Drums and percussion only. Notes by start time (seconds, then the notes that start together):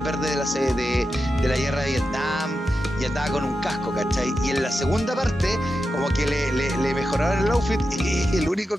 0.27 closed hi-hat
0.68 kick, closed hi-hat
0.94 kick
1.13 cross-stick, closed hi-hat
1.38 kick
1.56 closed hi-hat
1.97 kick, closed hi-hat
2.40 closed hi-hat
2.67 kick
2.84 cross-stick, closed hi-hat
3.27 closed hi-hat
3.70 closed hi-hat
4.11 kick, closed hi-hat
4.37 kick
4.56 cross-stick, closed hi-hat
4.98 closed hi-hat
5.24 kick
5.40 kick, closed hi-hat
5.83 closed hi-hat
6.10 kick
6.27 cross-stick, closed hi-hat
6.70 closed hi-hat
7.13 closed hi-hat
7.54 kick, closed hi-hat
7.80 kick
7.98 cross-stick, closed hi-hat
8.24 kick
8.41 closed hi-hat